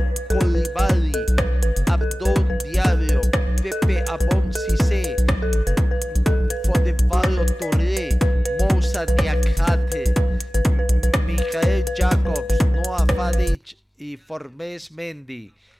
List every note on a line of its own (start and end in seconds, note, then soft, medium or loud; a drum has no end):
0.16 closed hi-hat medium
0.30 0.37 B1 loud
0.30 0.34 A4 medium
0.30 closed hi-hat soft
0.41 kick loud
0.41 closed hi-hat medium
0.55 0.61 B1 loud
0.55 0.61 B4 medium
0.65 closed hi-hat medium
0.79 0.86 A1 medium
0.79 0.83 B4 medium
0.79 closed hi-hat soft
0.89 kick loud
0.89 closed hi-hat medium
1.14 1.19 A4 loud
1.14 closed hi-hat medium
1.28 1.64 B1 medium
1.28 closed hi-hat soft
1.38 1.47 B4 medium
1.38 kick loud
1.38 cross-stick loud
1.38 closed hi-hat medium
1.63 1.71 A1 medium
1.63 1.68 B4 medium
1.63 closed hi-hat medium
1.76 1.83 F#1 medium
1.76 closed hi-hat soft
1.87 kick loud
1.87 closed hi-hat medium
2.01 2.05 A4 medium
2.11 closed hi-hat loud
2.25 2.32 B1 medium
2.25 2.32 B4 medium
2.25 closed hi-hat soft
2.36 kick loud
2.36 closed hi-hat medium
2.50 2.56 B1 loud
2.50 2.54 B4 medium
2.60 closed hi-hat loud
2.74 2.81 A1 medium
2.74 closed hi-hat soft
2.85 2.90 A4 loud
2.85 kick loud
2.85 closed hi-hat medium
3.09 3.18 B1 loud
3.09 3.17 B4 medium
3.09 closed hi-hat medium
3.23 3.29 B1 medium
3.23 closed hi-hat soft
3.33 3.39 B4 medium
3.33 kick loud
3.33 cross-stick loud
3.33 closed hi-hat medium
3.47 3.61 B1 medium
3.58 closed hi-hat medium
3.72 3.76 A4 loud
3.72 closed hi-hat soft
3.82 kick loud
3.82 closed hi-hat medium
3.96 4.02 B4 medium
4.07 closed hi-hat medium
4.20 4.27 B1 medium
4.20 4.25 B4 medium
4.20 closed hi-hat soft
4.31 kick loud
4.31 closed hi-hat soft
4.45 4.51 B1 loud
4.55 4.61 A4 loud
4.55 closed hi-hat medium
4.69 4.76 A1 medium
4.69 closed hi-hat soft
4.80 4.88 B4 medium
4.80 kick loud
4.80 closed hi-hat medium
5.04 5.10 B4 medium
5.04 closed hi-hat loud
5.18 5.54 B1 medium
5.18 closed hi-hat soft
5.28 kick loud
5.28 cross-stick loud
5.28 closed hi-hat soft
5.42 5.47 A4 loud
5.53 5.62 A1 medium
5.53 closed hi-hat loud
5.67 5.73 F#1 medium
5.67 5.73 B4 medium
5.67 closed hi-hat soft
5.77 kick loud
5.77 closed hi-hat soft
5.91 5.95 B4 medium
6.02 closed hi-hat medium
6.15 6.22 B1 loud
6.15 closed hi-hat soft
6.26 6.32 A4 loud
6.26 kick loud
6.26 closed hi-hat soft
6.40 6.46 B1 loud
6.50 6.59 B4 medium
6.50 closed hi-hat loud
6.64 6.71 A1 medium
6.64 closed hi-hat soft
6.75 6.80 B4 medium
6.75 kick loud
6.75 closed hi-hat soft
6.99 7.08 B1 loud
6.99 closed hi-hat loud
7.13 7.20 B1 medium
7.13 7.19 F#4 medium
7.13 closed hi-hat soft
7.23 kick loud
7.23 cross-stick loud
7.23 closed hi-hat soft
7.37 7.51 B1 medium
7.37 7.40 B4 medium
7.48 closed hi-hat loud
7.62 7.66 D5 medium
7.62 closed hi-hat soft
7.72 kick loud
7.72 closed hi-hat medium
7.97 8.02 B4 medium
7.97 closed hi-hat medium
8.11 8.17 B1 loud
8.11 closed hi-hat soft
8.21 8.30 B4 medium
8.21 kick loud
8.21 closed hi-hat soft
8.35 8.42 B1 loud
8.45 8.51 B4 medium
8.45 closed hi-hat medium
8.59 8.66 A1 medium
8.59 closed hi-hat soft
8.70 kick loud
8.70 closed hi-hat soft
8.84 8.88 B4 medium
8.94 closed hi-hat loud
9.08 9.44 B1 medium
9.08 9.15 B4 medium
9.08 closed hi-hat soft
9.19 kick loud
9.19 cross-stick loud
9.19 closed hi-hat soft
9.32 9.37 B4 medium
9.43 9.52 A1 medium
9.43 closed hi-hat medium
9.57 9.63 F#1 medium
9.57 closed hi-hat soft
9.67 9.73 B4 medium
9.67 kick loud
9.67 closed hi-hat medium
9.92 10.00 B4 medium
9.92 closed hi-hat medium
10.06 10.12 B1 loud
10.06 closed hi-hat soft
10.16 10.22 B4 medium
10.16 kick loud
10.16 closed hi-hat medium
10.30 10.37 B1 loud
10.40 closed hi-hat medium
10.54 10.61 A1 medium
10.54 10.59 B4 medium
10.54 closed hi-hat soft
10.65 kick loud
10.65 closed hi-hat medium
10.79 10.85 B4 medium
10.89 10.98 B1 loud
10.89 closed hi-hat medium
11.03 11.10 B1 medium
11.03 11.08 B4 medium
11.03 closed hi-hat soft
11.14 kick loud
11.14 cross-stick loud
11.14 closed hi-hat medium
11.28 11.42 B1 medium
11.38 11.44 B4 medium
11.38 closed hi-hat medium
11.52 closed hi-hat soft
11.62 11.71 B4 medium
11.62 kick loud
11.62 closed hi-hat medium
11.87 11.93 B4 medium
11.87 closed hi-hat medium
12.01 12.07 B1 loud
12.01 closed hi-hat soft
12.11 kick loud
12.11 closed hi-hat medium
12.25 12.32 B1 loud
12.25 12.30 B4 medium
12.36 closed hi-hat medium
12.50 12.56 A1 medium
12.50 12.56 B4 medium
12.50 closed hi-hat soft
12.60 kick loud
12.60 closed hi-hat medium
12.74 12.78 B4 medium
12.84 closed hi-hat medium
12.98 13.35 B1 medium
12.98 closed hi-hat soft
13.09 13.15 B4 medium
13.09 kick loud
13.09 cross-stick loud
13.09 closed hi-hat medium
13.33 13.42 A1 medium
13.33 13.42 B4 medium
13.33 closed hi-hat medium
13.47 13.54 F#1 medium
13.47 closed hi-hat soft